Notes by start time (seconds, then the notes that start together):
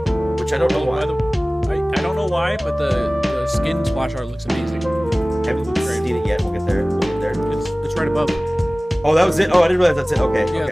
0.05 D2 F3 A3 C4 E4 A4, kick, closed hi-hat
0.38 closed hi-hat, shaker
0.58 G4
0.70 C2, snare, closed hi-hat
1.01 A4, shaker
1.20 kick
1.33 D2 F4, kick, closed hi-hat
1.63 kick, shaker
1.67 G4
1.96 D#2 A4, snare, closed hi-hat
2.28 C5, shaker
2.55 E5, closed hi-hat
2.60 D2 D5
2.89 F3 A3 C4 E4, kick, closed hi-hat, shaker
3.23 C2, snare, closed hi-hat
3.53 D2 F3 A3 C4 D4, kick, shaker
3.63 E4
3.87 A1, kick, closed hi-hat
4.17 shaker
4.48 D#2 F3 A3 C4 E4, snare, closed hi-hat
4.81 C5, closed hi-hat, shaker
5.04 A#4
5.11 D2 F3 A3 C4 E4 A4, kick, closed hi-hat, maracas
5.32 maracas
5.44 closed hi-hat, shaker, maracas
5.64 G4, maracas
5.75 E2, snare, closed hi-hat, maracas
5.96 maracas
6.07 A4, high conga, low conga, shaker, maracas
6.25 muted fingered electric bass stroke, kick, maracas
6.39 F2 F4, kick, closed hi-hat, high conga, maracas
6.59 maracas
6.68 F3 A3 C4 D4, kick, shaker, maracas
6.72 G4
6.90 high conga, maracas
7.02 G#1 A4, snare, closed hi-hat, maracas
7.22 maracas
7.32 F3 A3 A#3 D4 A4, low conga, shaker, maracas
7.53 maracas
7.65 G1 A#4, closed hi-hat, maracas
7.84 maracas
7.95 F3 A3 A#3 D4, closed hi-hat, shaker, maracas
8.15 maracas
8.27 F1, snare, closed hi-hat, maracas
8.47 maracas
8.59 kick, high conga, low conga, shaker, maracas
8.78 muted fingered electric bass stroke, maracas
8.91 F#1, kick, closed hi-hat, high conga, maracas
9.09 maracas
9.21 E3 G#3 A#3 D#4, shaker, maracas
9.41 high conga, maracas
9.53 F#1, snare, closed hi-hat, maracas
9.73 maracas
9.85 C5, low conga, shaker, maracas
10.04 A#4, maracas
10.15 F1 G3 A3 C4 E4 A4, kick, closed hi-hat, maracas
10.36 maracas
10.47 closed hi-hat, shaker, maracas